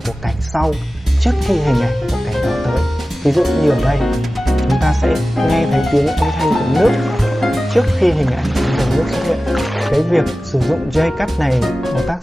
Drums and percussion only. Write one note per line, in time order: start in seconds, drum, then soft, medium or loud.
0.04 floor tom loud
0.04 hi-hat pedal medium
0.27 kick medium
0.39 kick medium
0.61 kick medium
0.72 kick soft
0.72 ride medium
0.95 kick soft
1.06 kick soft
1.06 hi-hat pedal medium
1.06 ride medium
1.29 kick soft
1.41 hi-hat pedal medium
1.41 ride medium
1.74 kick soft
1.74 ride medium
2.08 kick soft
2.08 hi-hat pedal soft
2.08 ride medium
2.31 snare soft
2.42 kick soft
2.42 ride medium
2.76 kick soft
2.76 ride medium
2.99 snare soft
3.10 kick soft
3.10 hi-hat pedal soft
3.10 ride medium
3.32 snare soft
3.32 ride soft
3.44 kick soft
3.44 hi-hat pedal medium
3.44 ride medium
3.67 ride soft
3.78 kick soft
3.78 ride medium
4.13 hi-hat pedal medium
4.13 high tom medium
4.24 high tom medium
4.35 floor tom medium
4.47 hi-hat pedal medium
4.47 high tom medium
4.58 high tom medium
4.70 mid tom medium
4.81 kick medium
4.81 crash medium
5.15 kick soft
5.15 hi-hat pedal medium
5.15 ride medium
5.49 kick soft
5.49 hi-hat pedal medium
5.49 ride medium
5.71 ride medium
5.83 kick soft
5.83 ride medium
5.95 snare soft
6.06 snare soft
6.17 kick soft
6.17 hi-hat pedal medium
6.17 ride medium
6.39 snare medium
6.39 ride soft
6.51 kick soft
6.51 ride medium
6.74 snare soft
6.84 kick soft
6.84 ride medium
7.19 kick soft
7.19 hi-hat pedal medium
7.19 ride medium
7.53 kick soft
7.53 hi-hat pedal medium
7.53 ride medium
7.75 ride medium
7.87 kick soft
7.87 ride medium
8.10 kick medium
8.23 mid tom medium
8.45 mid tom medium
8.55 snare medium
8.55 hi-hat pedal medium
8.79 snare loud
8.90 brush sweep soft
8.90 kick medium
8.90 snare soft
8.90 crash medium
9.12 snare medium
9.12 ride medium
9.24 hi-hat pedal soft
9.46 snare soft
9.58 kick soft
9.58 snare medium
9.58 hi-hat pedal medium
9.80 snare soft
9.92 brush sweep soft
9.92 kick soft
9.92 snare soft
10.26 kick soft
10.26 snare medium
10.26 hi-hat pedal medium
10.60 kick soft
10.60 snare soft
10.94 brush sweep soft
10.94 kick soft
10.94 snare soft
11.28 kick soft
11.28 snare medium
11.28 hi-hat pedal medium
11.50 snare soft
11.61 kick soft
11.61 snare medium
11.61 hi-hat pedal medium
11.84 snare soft
11.96 brush sweep soft
11.96 kick soft
11.96 snare soft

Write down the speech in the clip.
của cảnh sau trước khi hình ảnh của cảnh đó tới. Ví dụ như ở đây, chúng ta sẽ nghe thấy tiếng âm thanh của nước trước khi hình ảnh của hồ nước xuất hiện. Cái việc sử dụng dây cắt này có tác